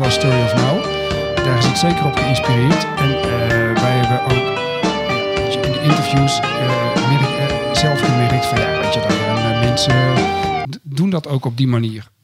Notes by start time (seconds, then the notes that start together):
0.03 D#2 D3 D#3 G3 A#3 D4 G4 D#5, kick, crash
0.30 A#3 D4 G4 A#4, snare, closed hi-hat
0.57 A#1 D#3 A#3 D4 G4 A4 D5, snare, closed hi-hat
0.84 D2 A#3 D4 G4 D5, closed hi-hat
1.10 D2 D#3 A#3 D4 G4, kick, closed hi-hat
1.36 D#2 A#3 D4 F4 G4, kick, closed hi-hat
1.62 F2 D#3 A#3 D4 G4 G5, snare, closed hi-hat
1.90 D#2 A#3 D4, kick, closed hi-hat
2.15 D#2 D#3 A#3 D4 D#4 G4 D#5, kick, closed hi-hat
2.41 A#3 D4 G4 A#4, snare, closed hi-hat
2.45 D5
2.57 D#2
2.68 D#3 A#3 D4 G4 A4, snare, closed hi-hat
2.72 D#5
2.94 D#2 A#3 D4 G4, closed hi-hat
2.98 D5
3.21 F2 D#3 A#3 D4 G4, kick, closed hi-hat
3.48 D#2 A#3 D4 F4 G4, kick, closed hi-hat
3.75 D#3 A#3 D4 G4 G5, snare, closed hi-hat
4.02 A#3 D4 G4, kick, closed hi-hat
4.28 G1 D3 G3 B3 D4 F#4 G4 E5, kick, closed hi-hat
4.55 B3 D4 F#4 B4, closed hi-hat
4.81 D2 G3 B3 D4 F#4 A4 D5, snare, closed hi-hat
5.08 G1 D4 F#4 G4 D5, closed hi-hat
5.35 G1 G3 B3 D4 F#4, kick, closed hi-hat
5.62 A1 B3 D4 F#4, kick, closed hi-hat
5.89 B1 G3 B3 D4 F#4 G#4 F5, snare, closed hi-hat
6.16 A#1 D3 F3 A#3 D4 G#4, kick, closed hi-hat
6.42 A#1 A#2 D3 F3 A#3 D4 G#4 D5, closed hi-hat
6.69 F3 A#3 D4 G#4 C5, snare, closed hi-hat
6.84 A#1
6.95 A#2 D3 F3 A#3 D4 G#4 A#4, snare, closed hi-hat
7.22 A#1 F3 A#3 D4 G#4 D5, closed hi-hat
7.48 C2 F3 A#3 D4 G#4, kick, closed hi-hat
7.75 A#1 F3 A#3 D4 F4 G#4, kick, closed hi-hat
8.02 A#2 D3 F3 A#3 D4 G#4 F5, snare, closed hi-hat
8.29 F3 A#3 D4 G#4, kick, open hi-hat
8.56 D#2 D3 D#3 G3 A#3 D4 G4 D#5, kick, closed hi-hat
8.83 A#3 D4 G4 A#4, snare, closed hi-hat
9.09 A#1 D#3 G3 A#3 D4 G4 A4 D5, snare, closed hi-hat
9.36 D2 A#3 D4 G4 D5, closed hi-hat
9.62 D2 G3 A#3 D4 G4, kick, closed hi-hat
9.89 D#2 A#3 D4 F4 G4, kick, closed hi-hat
10.16 F2 D#3 G3 A#3 D4 G4 G5, snare, closed hi-hat
10.42 D#2 A#3 D4 G4, kick, closed hi-hat
10.60 F5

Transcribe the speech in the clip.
Us, Story of Now. Daar is het zeker op geïnspireerd. En eh, wij hebben ook ja, weet je, in de interviews eh, merk, eh, zelf gemerkt van ja, weet je, daar gaan mensen doen dat ook op die manier.